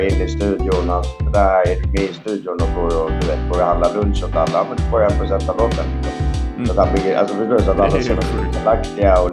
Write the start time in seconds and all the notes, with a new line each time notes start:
0.09 D2 E4, kick, closed hi-hat
0.40 closed hi-hat
0.59 C2 F#4
0.72 F#4, snare, closed hi-hat
0.90 A4
1.03 C5, closed hi-hat
1.20 D2, kick
1.34 kick, closed hi-hat
1.65 C2, kick, closed hi-hat
1.83 kick
1.97 snare, closed hi-hat
2.28 closed hi-hat
2.59 E1 E3 B3 D4 G4, kick, closed hi-hat
2.90 closed hi-hat
3.07 B1 E3 B3 D4 G4
3.22 snare, closed hi-hat
3.53 E3 B3 D4 G4, closed hi-hat
3.71 E1
3.84 closed hi-hat
4.02 kick
4.16 G1, closed hi-hat
4.32 E3 B3 D4 G4
4.47 snare, closed hi-hat
4.77 D#2 E3 B3 D4 G4, kick, closed hi-hat
5.08 D2 D3 A3 B3 C4 E4 F#4, kick, closed hi-hat
5.40 closed hi-hat
5.57 C2 D3 A3 B3 C4 E4 F#4, closed hi-hat
5.71 snare, closed hi-hat
6.03 D3 A3 B3 C4 E4 F#4, open hi-hat
6.20 D2, kick
6.34 kick, closed hi-hat
6.65 C2, kick, closed hi-hat
6.83 D3 A3 B3 C4 E4 F#4, kick, snare
6.96 D3 A3 B3 C4 E4 F#4, snare, closed hi-hat
7.27 D3 A3 B3 C4 E4 F#4, closed hi-hat
7.58 E1 E3 B3 D4 E4 G4, kick, closed hi-hat
7.90 closed hi-hat
8.07 B1 E3 B3 D4 G4
8.21 G4, snare, closed hi-hat
8.38 A4
8.52 E3 B3 D4 G4, closed hi-hat
8.71 E1
8.84 closed hi-hat
9.02 kick
9.16 G1, closed hi-hat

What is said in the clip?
in i studion, han sitter där, är du med i studion och går och, du vet, går och handlar lunch åt alla, men du får en procent av låten liksom. Mm. Så att han bygger, alltså förstår du, så att alla sig sjukt. delaktiga och